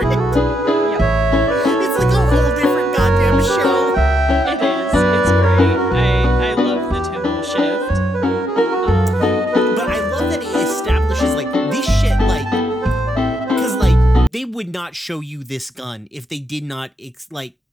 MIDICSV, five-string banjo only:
0, 0, Header, 1, 2, 480
1, 0, Start_track
1, 0, Key_signature, 2, "minor"
1, 0, Tempo, 328228
1, 39, Time_signature, 3, 2, 24, 8
1, 10115, Key_signature, 1, "minor"
1, 20868, End_track
2, 0, Start_track
2, 0, Title_t, "Five-string banjo"
2, 0, Program_c, 0, 105
2, 512, Note_on_c, 0, 62, 48
2, 523, Note_on_c, 0, 64, 43
2, 532, Note_on_c, 0, 68, 51
2, 538, Note_on_c, 0, 71, 56
2, 764, Note_off_c, 0, 62, 0
2, 770, Note_off_c, 0, 64, 0
2, 775, Note_off_c, 0, 68, 0
2, 775, Note_off_c, 0, 71, 0
2, 979, Note_on_c, 0, 62, 68
2, 982, Note_on_c, 0, 64, 61
2, 990, Note_on_c, 0, 68, 68
2, 1000, Note_on_c, 0, 71, 65
2, 1234, Note_off_c, 0, 62, 0
2, 1237, Note_off_c, 0, 64, 0
2, 1241, Note_off_c, 0, 68, 0
2, 1246, Note_off_c, 0, 71, 0
2, 1929, Note_on_c, 0, 61, 50
2, 1940, Note_on_c, 0, 64, 60
2, 1946, Note_on_c, 0, 69, 48
2, 1952, Note_on_c, 0, 73, 59
2, 2185, Note_off_c, 0, 61, 0
2, 2190, Note_off_c, 0, 64, 0
2, 2193, Note_off_c, 0, 69, 0
2, 2197, Note_off_c, 0, 73, 0
2, 2410, Note_on_c, 0, 61, 62
2, 2416, Note_on_c, 0, 64, 66
2, 2428, Note_on_c, 0, 69, 59
2, 2445, Note_on_c, 0, 73, 68
2, 2666, Note_off_c, 0, 61, 0
2, 2669, Note_off_c, 0, 64, 0
2, 2675, Note_off_c, 0, 69, 0
2, 2683, Note_off_c, 0, 73, 0
2, 3382, Note_on_c, 0, 62, 51
2, 3388, Note_on_c, 0, 66, 46
2, 3397, Note_on_c, 0, 71, 48
2, 3407, Note_on_c, 0, 73, 54
2, 3634, Note_off_c, 0, 62, 0
2, 3637, Note_off_c, 0, 66, 0
2, 3642, Note_off_c, 0, 71, 0
2, 3644, Note_off_c, 0, 73, 0
2, 3846, Note_on_c, 0, 62, 67
2, 3858, Note_on_c, 0, 66, 62
2, 3869, Note_on_c, 0, 71, 56
2, 3881, Note_on_c, 0, 73, 68
2, 4116, Note_off_c, 0, 62, 0
2, 4122, Note_off_c, 0, 66, 0
2, 4128, Note_off_c, 0, 71, 0
2, 4131, Note_off_c, 0, 73, 0
2, 4854, Note_on_c, 0, 61, 51
2, 4860, Note_on_c, 0, 66, 41
2, 4868, Note_on_c, 0, 70, 52
2, 4880, Note_on_c, 0, 73, 60
2, 5105, Note_off_c, 0, 61, 0
2, 5108, Note_off_c, 0, 66, 0
2, 5111, Note_off_c, 0, 70, 0
2, 5118, Note_off_c, 0, 73, 0
2, 5319, Note_on_c, 0, 61, 65
2, 5326, Note_on_c, 0, 66, 55
2, 5336, Note_on_c, 0, 70, 61
2, 5338, Note_on_c, 0, 73, 67
2, 5578, Note_off_c, 0, 61, 0
2, 5581, Note_off_c, 0, 66, 0
2, 5586, Note_off_c, 0, 70, 0
2, 5586, Note_off_c, 0, 73, 0
2, 6267, Note_on_c, 0, 61, 47
2, 6276, Note_on_c, 0, 64, 50
2, 6283, Note_on_c, 0, 67, 45
2, 6291, Note_on_c, 0, 73, 57
2, 6523, Note_off_c, 0, 61, 0
2, 6528, Note_off_c, 0, 64, 0
2, 6532, Note_off_c, 0, 67, 0
2, 6536, Note_off_c, 0, 73, 0
2, 6746, Note_on_c, 0, 61, 61
2, 6761, Note_on_c, 0, 64, 58
2, 6763, Note_on_c, 0, 67, 62
2, 6775, Note_on_c, 0, 73, 64
2, 7000, Note_off_c, 0, 61, 0
2, 7007, Note_off_c, 0, 64, 0
2, 7009, Note_off_c, 0, 67, 0
2, 7014, Note_off_c, 0, 73, 0
2, 7214, Note_on_c, 0, 59, 54
2, 7216, Note_on_c, 0, 62, 55
2, 7226, Note_on_c, 0, 66, 61
2, 7235, Note_on_c, 0, 71, 54
2, 7603, Note_off_c, 0, 59, 0
2, 7603, Note_off_c, 0, 62, 0
2, 7609, Note_off_c, 0, 66, 0
2, 7614, Note_off_c, 0, 71, 0
2, 7694, Note_on_c, 0, 61, 50
2, 7704, Note_on_c, 0, 64, 55
2, 7710, Note_on_c, 0, 66, 53
2, 7714, Note_on_c, 0, 70, 56
2, 7951, Note_off_c, 0, 61, 0
2, 7953, Note_off_c, 0, 64, 0
2, 7958, Note_off_c, 0, 66, 0
2, 7958, Note_off_c, 0, 70, 0
2, 8159, Note_on_c, 0, 61, 66
2, 8167, Note_on_c, 0, 64, 65
2, 8176, Note_on_c, 0, 66, 57
2, 8186, Note_on_c, 0, 70, 77
2, 8424, Note_off_c, 0, 61, 0
2, 8428, Note_off_c, 0, 64, 0
2, 8432, Note_off_c, 0, 66, 0
2, 8437, Note_off_c, 0, 70, 0
2, 9118, Note_on_c, 0, 59, 50
2, 9125, Note_on_c, 0, 62, 45
2, 9134, Note_on_c, 0, 66, 50
2, 9137, Note_on_c, 0, 71, 49
2, 9387, Note_off_c, 0, 59, 0
2, 9391, Note_off_c, 0, 62, 0
2, 9395, Note_off_c, 0, 71, 0
2, 9396, Note_off_c, 0, 66, 0
2, 9607, Note_on_c, 0, 59, 68
2, 9619, Note_on_c, 0, 62, 66
2, 9629, Note_on_c, 0, 66, 71
2, 9634, Note_on_c, 0, 71, 87
2, 9879, Note_off_c, 0, 59, 0
2, 9885, Note_off_c, 0, 62, 0
2, 9890, Note_off_c, 0, 66, 0
2, 9892, Note_off_c, 0, 71, 0
2, 10585, Note_on_c, 0, 62, 47
2, 10595, Note_on_c, 0, 67, 46
2, 10597, Note_on_c, 0, 64, 51
2, 10602, Note_on_c, 0, 71, 53
2, 10851, Note_off_c, 0, 62, 0
2, 10855, Note_off_c, 0, 64, 0
2, 10856, Note_off_c, 0, 67, 0
2, 10859, Note_off_c, 0, 71, 0
2, 11079, Note_on_c, 0, 62, 62
2, 11091, Note_on_c, 0, 64, 56
2, 11094, Note_on_c, 0, 67, 55
2, 11102, Note_on_c, 0, 71, 73
2, 11337, Note_off_c, 0, 62, 0
2, 11343, Note_off_c, 0, 64, 0
2, 11345, Note_off_c, 0, 67, 0
2, 11349, Note_off_c, 0, 71, 0
2, 12032, Note_on_c, 0, 61, 49
2, 12038, Note_on_c, 0, 64, 46
2, 12047, Note_on_c, 0, 66, 49
2, 12053, Note_on_c, 0, 70, 47
2, 12289, Note_off_c, 0, 61, 0
2, 12292, Note_off_c, 0, 64, 0
2, 12296, Note_off_c, 0, 66, 0
2, 12299, Note_off_c, 0, 70, 0
2, 12516, Note_on_c, 0, 61, 53
2, 12526, Note_on_c, 0, 64, 52
2, 12538, Note_on_c, 0, 66, 61
2, 12545, Note_on_c, 0, 70, 79
2, 12768, Note_off_c, 0, 61, 0
2, 12773, Note_off_c, 0, 64, 0
2, 12779, Note_off_c, 0, 66, 0
2, 12783, Note_off_c, 0, 70, 0
2, 13470, Note_on_c, 0, 59, 53
2, 13486, Note_on_c, 0, 63, 56
2, 13494, Note_on_c, 0, 69, 60
2, 13496, Note_on_c, 0, 66, 49
2, 13725, Note_off_c, 0, 59, 0
2, 13733, Note_off_c, 0, 63, 0
2, 13736, Note_off_c, 0, 69, 0
2, 13737, Note_off_c, 0, 66, 0
2, 13961, Note_on_c, 0, 59, 67
2, 13970, Note_on_c, 0, 63, 63
2, 13979, Note_on_c, 0, 66, 56
2, 13986, Note_on_c, 0, 69, 72
2, 14214, Note_off_c, 0, 59, 0
2, 14215, Note_off_c, 0, 63, 0
2, 14222, Note_off_c, 0, 66, 0
2, 14224, Note_off_c, 0, 69, 0
2, 14901, Note_on_c, 0, 59, 44
2, 14912, Note_on_c, 0, 62, 44
2, 14915, Note_on_c, 0, 64, 54
2, 14923, Note_on_c, 0, 67, 54
2, 15166, Note_off_c, 0, 59, 0
2, 15172, Note_off_c, 0, 62, 0
2, 15174, Note_off_c, 0, 64, 0
2, 15178, Note_off_c, 0, 67, 0
2, 15407, Note_on_c, 0, 59, 51
2, 15417, Note_on_c, 0, 64, 52
2, 15421, Note_on_c, 0, 62, 55
2, 15431, Note_on_c, 0, 67, 58
2, 15665, Note_off_c, 0, 59, 0
2, 15669, Note_off_c, 0, 62, 0
2, 15671, Note_off_c, 0, 64, 0
2, 15677, Note_off_c, 0, 67, 0
2, 16381, Note_on_c, 0, 60, 48
2, 16396, Note_on_c, 0, 62, 43
2, 16403, Note_on_c, 0, 66, 40
2, 16415, Note_on_c, 0, 69, 53
2, 16638, Note_off_c, 0, 60, 0
2, 16645, Note_off_c, 0, 62, 0
2, 16651, Note_off_c, 0, 66, 0
2, 16652, Note_off_c, 0, 69, 0
2, 16864, Note_on_c, 0, 60, 58
2, 16873, Note_on_c, 0, 62, 56
2, 16881, Note_on_c, 0, 66, 64
2, 16890, Note_on_c, 0, 69, 68
2, 17117, Note_off_c, 0, 60, 0
2, 17122, Note_off_c, 0, 62, 0
2, 17126, Note_off_c, 0, 66, 0
2, 17128, Note_off_c, 0, 69, 0
2, 17829, Note_on_c, 0, 59, 46
2, 17842, Note_on_c, 0, 64, 45
2, 17844, Note_on_c, 0, 67, 47
2, 17857, Note_on_c, 0, 69, 59
2, 18080, Note_off_c, 0, 59, 0
2, 18086, Note_off_c, 0, 64, 0
2, 18088, Note_off_c, 0, 67, 0
2, 18094, Note_off_c, 0, 69, 0
2, 18306, Note_on_c, 0, 59, 63
2, 18314, Note_on_c, 0, 64, 60
2, 18321, Note_on_c, 0, 67, 60
2, 18329, Note_on_c, 0, 69, 67
2, 18555, Note_off_c, 0, 59, 0
2, 18559, Note_off_c, 0, 64, 0
2, 18563, Note_off_c, 0, 67, 0
2, 18567, Note_off_c, 0, 69, 0
2, 19252, Note_on_c, 0, 60, 47
2, 19259, Note_on_c, 0, 64, 42
2, 19272, Note_on_c, 0, 67, 53
2, 19279, Note_on_c, 0, 69, 57
2, 19503, Note_off_c, 0, 60, 0
2, 19506, Note_off_c, 0, 64, 0
2, 19513, Note_off_c, 0, 67, 0
2, 19515, Note_off_c, 0, 69, 0
2, 19735, Note_on_c, 0, 60, 58
2, 19744, Note_on_c, 0, 67, 57
2, 19749, Note_on_c, 0, 64, 56
2, 19754, Note_on_c, 0, 69, 67
2, 19980, Note_off_c, 0, 60, 0
2, 19985, Note_off_c, 0, 64, 0
2, 19986, Note_off_c, 0, 67, 0
2, 19990, Note_off_c, 0, 69, 0
2, 20689, Note_on_c, 0, 59, 59
2, 20700, Note_on_c, 0, 63, 47
2, 20704, Note_on_c, 0, 66, 42
2, 20709, Note_on_c, 0, 69, 54
2, 20868, Note_off_c, 0, 59, 0
2, 20868, Note_off_c, 0, 63, 0
2, 20868, Note_off_c, 0, 66, 0
2, 20868, Note_off_c, 0, 69, 0
2, 20868, End_track
0, 0, End_of_file